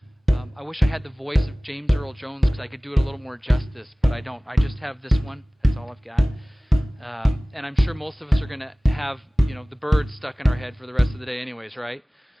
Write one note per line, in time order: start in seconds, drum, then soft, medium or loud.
0.28 kick medium
0.82 kick medium
1.36 kick medium
1.89 kick medium
2.43 kick medium
2.97 kick medium
3.50 kick medium
4.04 kick medium
4.58 kick medium
5.11 kick medium
5.65 kick medium
6.19 kick medium
6.72 kick medium
7.25 kick medium
7.79 kick medium
8.32 kick medium
8.86 kick medium
9.39 kick medium
9.92 kick medium
10.46 kick medium
10.99 kick medium